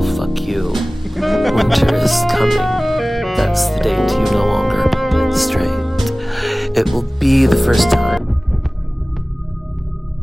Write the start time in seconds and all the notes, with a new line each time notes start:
Already playing: D#2 D#3 F#3 A#3 C#4 F4
0.74 snare, hi-hat pedal
1.22 D#4
1.31 G#3 C#4 D#4 F#4
1.46 C4
1.62 A#1, brush sweep
1.69 C#4
1.92 D#4
2.11 F4
2.35 G#4
2.50 snare, hi-hat pedal
2.58 F#4
2.79 D#4
2.99 A#3
3.23 F#3
3.37 G#1, brush sweep, snare
3.46 F3
3.68 D#3
3.88 F#3
3.97 G#3 A#3 C4 F4 F#4
4.11 C4
4.25 snare, hi-hat pedal
4.84 muted upright bass stroke
5.11 D#2 A#3 C4 D#4 G#4, brush sweep
5.56 C5
5.98 G#2 A#4, snare, hi-hat pedal
6.43 G#4
6.85 C#2, brush sweep, snare
7.46 F3 G#3 A#3 G#4 C#5
7.73 snare, hi-hat pedal
7.80 F4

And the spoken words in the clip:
fuck you. Winter is coming. That's the date you no longer play it straight. It will be the first time.